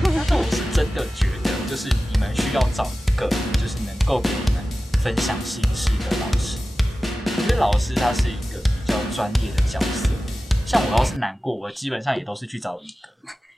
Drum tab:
CC |x---------------|----------------|----------------|----------------|
HH |--o-o-o-o-o-o-o-|o-o-o-o-o-o-o-o-|o-o-o-o-o-o-o-o-|o-o-o-o-o-o-----|
SD |---oo-------o---|----o-------o---|----o-------o---|---oo-------o-oo|
BD |o-o---o---o-----|o-o---o---o---o-|--o---o---o-----|o-o---o---o-----|

CC |----------------|----------------|
HH |o-o-o-o-o-o-o-o-|o-o-o-o-o-o-o-o-|
SD |----o-------o---|----o-------o---|
BD |o-o---o---o-----|o-o---o---o---o-|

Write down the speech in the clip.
但是我是真的觉得，就是你们需要找一个，就是能够给你们分享心事的老师。我觉得老师他是一个比较专业的角色。像我要是难过，我基本上也都是去找宇哥。